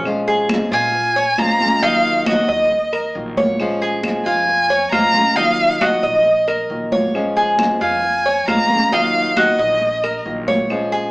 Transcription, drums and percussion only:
0.05 high conga, claves
0.27 high conga
0.49 high conga, claves
0.72 high conga
0.94 high conga
1.16 high conga
1.38 high conga, claves
1.60 high conga
1.82 high conga
2.04 high conga
2.26 high conga, claves
2.71 high conga
2.93 high conga, claves
3.15 high conga
3.37 high conga
3.60 high conga, claves
3.82 high conga
4.03 high conga, claves
4.26 high conga
4.48 high conga
4.70 high conga
4.92 high conga, claves
5.14 high conga
5.37 high conga
5.59 high conga
5.81 high conga, claves
6.03 high conga
6.25 high conga
6.47 high conga, claves
6.70 high conga
6.92 high conga
7.14 high conga, claves
7.36 high conga
7.59 high conga, claves
7.81 high conga
8.03 high conga
8.25 high conga
8.48 high conga, claves
8.70 high conga
8.92 high conga
9.15 high conga
9.37 high conga, claves
9.59 high conga
9.81 high conga
10.04 high conga, claves
10.26 high conga
10.48 high conga
10.70 high conga, claves
10.92 high conga

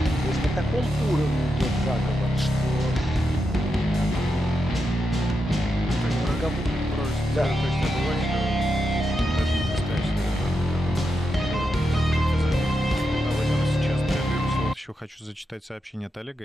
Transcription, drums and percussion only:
0.06 kick, open hi-hat
0.44 kick
0.83 open hi-hat
1.60 kick, snare, open hi-hat
2.38 open hi-hat
2.79 snare
2.96 kick
3.16 kick, open hi-hat
3.55 kick
3.74 kick
3.94 open hi-hat
4.74 snare
5.12 snare
5.30 mid tom
5.51 snare
5.90 snare
6.10 snare
6.27 kick, open hi-hat
6.66 kick
7.05 open hi-hat
7.83 kick, snare, open hi-hat
8.61 open hi-hat
9.02 snare
9.19 kick
9.38 kick, open hi-hat
9.78 kick
9.97 kick
10.17 open hi-hat
10.95 snare, open hi-hat
11.34 kick
11.74 kick, open hi-hat
12.52 kick, open hi-hat
12.91 kick
13.31 open hi-hat
14.08 kick, snare, open hi-hat

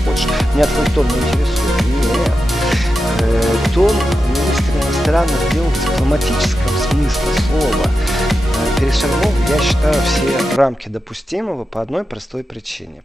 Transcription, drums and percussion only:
0.05 closed hi-hat
0.17 open hi-hat, ride, shaker
0.28 closed hi-hat, high woodblock, shaker
0.40 kick, closed hi-hat, ride, shaker
0.52 closed hi-hat, shaker
0.63 open hi-hat, ride, shaker
0.75 closed hi-hat, shaker
0.86 kick, snare, closed hi-hat, ride, shaker
0.98 closed hi-hat, shaker
1.10 open hi-hat, ride, high woodblock, shaker
1.21 closed hi-hat, shaker
1.33 kick, closed hi-hat, ride, shaker
1.45 closed hi-hat, shaker
1.56 open hi-hat, ride, shaker
1.68 closed hi-hat, shaker
1.79 kick, snare, closed hi-hat, ride, shaker
1.91 closed hi-hat
2.03 snare, open hi-hat, ride, shaker
2.14 closed hi-hat, high woodblock, shaker
2.26 kick, closed hi-hat, ride, shaker
2.38 closed hi-hat, shaker
2.49 open hi-hat, ride, shaker
2.61 closed hi-hat, shaker
2.72 kick, snare, closed hi-hat, ride, shaker
2.84 closed hi-hat, shaker
2.96 open hi-hat, ride, high woodblock, shaker
3.07 closed hi-hat, shaker
3.19 kick, closed hi-hat, ride, shaker
3.31 closed hi-hat, shaker
3.42 open hi-hat, ride, shaker
3.54 closed hi-hat, shaker
3.65 kick, snare, closed hi-hat, ride, shaker
3.77 closed hi-hat
3.89 open hi-hat, ride, shaker
4.00 closed hi-hat, high woodblock, shaker
4.12 kick, closed hi-hat, ride, shaker
4.24 closed hi-hat, shaker
4.35 open hi-hat, ride, shaker
4.47 closed hi-hat, shaker
4.58 kick, snare, closed hi-hat, ride, shaker
4.70 closed hi-hat, shaker
4.82 open hi-hat, ride, high woodblock, shaker
4.93 closed hi-hat, shaker
5.05 kick, closed hi-hat, ride, shaker
5.17 closed hi-hat, shaker
5.28 open hi-hat, ride, shaker
5.40 closed hi-hat, shaker
5.52 kick, snare, closed hi-hat, ride, shaker
5.63 closed hi-hat
5.75 snare, open hi-hat, ride, shaker
5.86 closed hi-hat, high woodblock, shaker
5.98 kick, closed hi-hat, ride, shaker
6.10 closed hi-hat, shaker
6.21 open hi-hat, ride, shaker
6.33 closed hi-hat, shaker
6.45 kick, snare, closed hi-hat, ride, shaker
6.56 closed hi-hat, shaker
6.68 open hi-hat, ride, high woodblock, shaker
6.79 closed hi-hat, shaker
6.91 kick, closed hi-hat, ride, shaker
7.03 closed hi-hat, shaker
7.14 open hi-hat, ride, shaker
7.26 closed hi-hat, shaker
7.38 kick, snare, closed hi-hat, ride, shaker
7.49 closed hi-hat
7.61 open hi-hat, ride, shaker
7.73 closed hi-hat, high woodblock, shaker
7.84 kick, closed hi-hat, ride, shaker
7.96 closed hi-hat, shaker
8.07 open hi-hat, ride, shaker
8.19 closed hi-hat, shaker
8.31 kick, snare, closed hi-hat, ride, shaker
8.42 closed hi-hat, shaker
8.54 open hi-hat, ride, high woodblock, shaker
8.65 closed hi-hat, shaker
8.77 kick, closed hi-hat, ride, shaker
8.89 closed hi-hat, shaker
9.00 open hi-hat, ride, shaker
9.12 closed hi-hat, shaker
9.24 kick, snare, closed hi-hat, shaker
9.35 closed hi-hat, shaker
9.47 snare, open hi-hat, ride, shaker
9.59 closed hi-hat, high woodblock, shaker
9.70 kick, closed hi-hat, ride, shaker
9.82 closed hi-hat, shaker
9.93 snare, open hi-hat, ride, shaker
10.05 closed hi-hat, shaker
10.17 snare, closed hi-hat, ride, shaker
10.28 snare, closed hi-hat, shaker
10.40 snare, open hi-hat, ride, high woodblock, shaker
10.52 snare, closed hi-hat, shaker

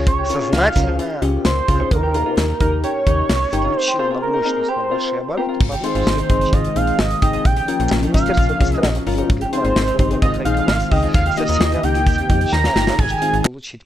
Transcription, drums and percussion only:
0.07 kick, closed hi-hat
0.30 closed hi-hat
0.53 snare, closed hi-hat
0.76 kick, closed hi-hat
0.99 closed hi-hat
1.22 closed hi-hat
1.45 snare, closed hi-hat
1.68 kick, closed hi-hat
1.91 kick, closed hi-hat
2.14 closed hi-hat
2.37 snare, closed hi-hat
2.60 kick, closed hi-hat
2.84 closed hi-hat
3.07 kick, closed hi-hat
3.29 snare, closed hi-hat
3.53 closed hi-hat
5.60 kick, crash
5.72 closed hi-hat
5.84 closed hi-hat
5.95 closed hi-hat
6.07 snare
6.18 closed hi-hat
6.29 kick, closed hi-hat
6.41 closed hi-hat
6.53 kick, closed hi-hat
6.64 closed hi-hat
6.76 closed hi-hat
6.87 closed hi-hat
6.99 snare
7.10 closed hi-hat
7.22 kick, closed hi-hat
7.33 closed hi-hat
7.45 kick, closed hi-hat
7.57 closed hi-hat
7.68 closed hi-hat
7.80 closed hi-hat
7.91 snare
8.03 closed hi-hat
8.14 kick, closed hi-hat
8.26 closed hi-hat
8.37 kick, closed hi-hat
8.49 closed hi-hat
8.61 kick, closed hi-hat
8.72 closed hi-hat
8.83 snare
8.95 closed hi-hat
9.07 open hi-hat
9.18 closed hi-hat
9.30 kick, closed hi-hat
9.41 closed hi-hat
9.53 closed hi-hat
9.65 closed hi-hat
9.76 snare
9.88 closed hi-hat
9.99 kick, closed hi-hat
10.11 closed hi-hat
10.22 kick, closed hi-hat
10.34 closed hi-hat
10.45 closed hi-hat
10.57 closed hi-hat
10.68 snare
10.80 closed hi-hat
10.91 kick, open hi-hat
11.03 closed hi-hat
11.14 kick, closed hi-hat
11.26 closed hi-hat
11.37 closed hi-hat
11.49 closed hi-hat
11.61 snare
11.72 closed hi-hat
11.83 closed hi-hat
11.95 closed hi-hat
12.07 kick, closed hi-hat
12.18 closed hi-hat
12.30 kick, closed hi-hat
12.41 closed hi-hat
12.53 snare
12.64 snare
12.76 snare
12.87 snare
12.99 kick, splash
13.10 closed hi-hat
13.22 closed hi-hat
13.34 closed hi-hat

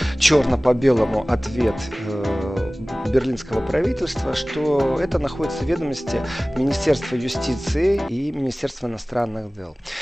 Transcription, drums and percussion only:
0.01 kick, shaker, maracas
0.18 maracas, shaker
0.33 closed hi-hat, shaker
0.50 kick, shaker, maracas
0.65 cross-stick, shaker, maracas
0.82 shaker, maracas
0.97 closed hi-hat, high timbale, shaker, maracas
1.14 cross-stick, shaker, maracas
1.29 kick, shaker, maracas
1.46 cross-stick, shaker, maracas
1.61 kick, closed hi-hat, shaker, maracas
1.78 shaker, maracas
1.93 cross-stick, clap, shaker, maracas
2.09 maracas, shaker
2.24 closed hi-hat, maracas, shaker
2.41 high timbale, maracas, shaker
2.57 kick, shaker, maracas
2.73 maracas, shaker
2.89 closed hi-hat, shaker
3.05 kick, maracas, shaker
3.20 cross-stick, maracas, shaker
3.37 maracas, shaker
3.52 cross-stick, closed hi-hat, maracas, shaker
3.69 maracas, shaker
3.84 kick, maracas, shaker
4.01 shaker, maracas
4.16 kick, closed hi-hat, maracas, shaker
4.33 cross-stick, maracas, shaker
4.48 clap, shaker, maracas
4.65 maracas, shaker
4.80 cross-stick, closed hi-hat, maracas, shaker
4.96 maracas, shaker
5.12 kick, shaker, maracas
5.29 maracas, shaker
5.44 closed hi-hat, shaker
5.60 kick, maracas, shaker
5.75 cross-stick, shaker, maracas
5.92 shaker, maracas
6.08 closed hi-hat, shaker, maracas
6.24 cross-stick, shaker, maracas
6.39 kick, maracas, shaker
6.56 cross-stick, shaker, maracas
6.71 kick, closed hi-hat, maracas, shaker
6.88 shaker, maracas
7.03 cross-stick, clap, shaker, maracas
7.20 shaker, maracas
7.35 closed hi-hat, maracas, shaker
7.52 maracas, shaker
7.67 kick, shaker, maracas
7.84 maracas, shaker
7.99 closed hi-hat, shaker

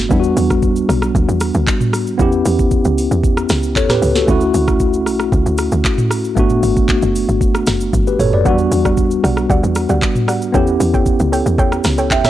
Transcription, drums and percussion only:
0.11 kick, shaker
0.23 shaker
0.37 open hi-hat, shaker
0.50 kick, cross-stick, shaker
0.62 kick, shaker
0.76 shaker
0.89 cross-stick, open hi-hat, shaker
1.02 cross-stick, shaker
1.15 kick, shaker
1.29 shaker
1.40 cross-stick, open hi-hat, shaker
1.54 shaker
1.67 kick, clap, shaker
1.81 mid tom, shaker
1.93 cross-stick, open hi-hat, shaker
2.07 shaker
2.19 kick, shaker
2.32 shaker
2.45 open hi-hat, shaker
2.59 kick, shaker
2.71 kick, shaker
2.85 shaker
2.98 open hi-hat, shaker
3.11 shaker
3.24 kick, shaker
3.37 cross-stick, shaker
3.49 cross-stick, snare, open hi-hat, shaker
3.63 shaker
3.76 kick, clap, shaker
3.89 cross-stick, snare, mid tom, shaker
4.02 open hi-hat, shaker
4.15 snare, shaker
4.28 kick, shaker
4.41 shaker
4.54 open hi-hat, shaker
4.68 kick, cross-stick, shaker
4.80 kick, shaker
4.93 shaker
5.06 cross-stick, open hi-hat, shaker
5.20 cross-stick, shaker
5.32 kick, shaker
5.46 shaker
5.58 cross-stick, open hi-hat, shaker
5.72 shaker
5.85 kick, clap, shaker
5.98 mid tom, shaker
6.11 cross-stick, open hi-hat, shaker
6.24 shaker
6.37 kick, shaker
6.50 mid tom, shaker
6.63 open hi-hat, shaker
6.77 kick, shaker
6.88 kick, clap, shaker
7.02 shaker
7.16 open hi-hat, shaker
7.29 shaker
7.41 kick, shaker
7.55 cross-stick, shaker
7.67 cross-stick, snare, open hi-hat, shaker
7.80 shaker
7.93 kick, high tom, shaker
8.07 shaker
8.19 mid tom, open hi-hat, shaker
8.33 floor tom
8.46 kick, shaker
8.58 shaker
8.72 open hi-hat, shaker
8.85 kick, cross-stick, shaker
8.97 kick, shaker
9.11 shaker
9.24 cross-stick, open hi-hat, shaker
9.37 cross-stick, shaker
9.50 kick, shaker
9.64 shaker
9.75 cross-stick, open hi-hat, shaker
9.89 shaker
10.02 kick, clap, shaker
10.15 mid tom, shaker
10.28 cross-stick, open hi-hat, shaker
10.42 shaker
10.54 kick, shaker
10.67 shaker
10.80 open hi-hat, shaker
10.94 kick, shaker
11.06 kick, shaker
11.20 shaker
11.33 open hi-hat, shaker
11.46 shaker
11.58 kick, shaker
11.72 cross-stick, shaker
11.84 cross-stick, snare, open hi-hat, shaker
11.98 shaker
12.11 kick, clap, shaker
12.24 cross-stick, snare, mid tom, shaker

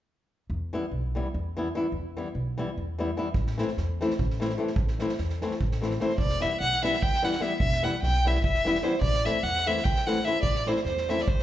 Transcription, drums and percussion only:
3.34 kick
3.46 snare
3.58 snare
3.68 snare
3.77 snare
4.01 snare
4.10 snare
4.19 kick
4.30 snare
4.41 snare
4.49 snare
4.67 snare
4.76 kick
4.87 snare
4.99 snare
5.09 snare
5.18 snare
5.29 snare
5.41 snare
5.51 snare
5.61 kick
5.71 snare
5.82 snare
5.91 snare
6.00 snare
6.10 snare
6.18 kick
6.29 snare
6.41 snare
6.60 snare
6.72 snare
6.84 snare
6.93 snare
7.03 kick
7.14 snare
7.24 snare
7.32 snare
7.42 snare
7.60 kick
7.72 snare
7.84 snare
8.03 snare
8.15 snare
8.26 snare
8.35 snare
8.44 kick
8.54 snare
8.65 snare
8.75 snare
8.84 snare
9.02 kick
9.13 snare
9.25 snare
9.45 snare
9.56 snare
9.68 snare
9.77 snare
9.85 kick
9.96 snare
10.07 snare
10.16 snare
10.25 snare
10.43 kick
10.55 snare
10.66 snare
10.76 snare
10.85 snare
10.97 snare
11.09 snare
11.18 snare
11.28 kick
11.39 snare

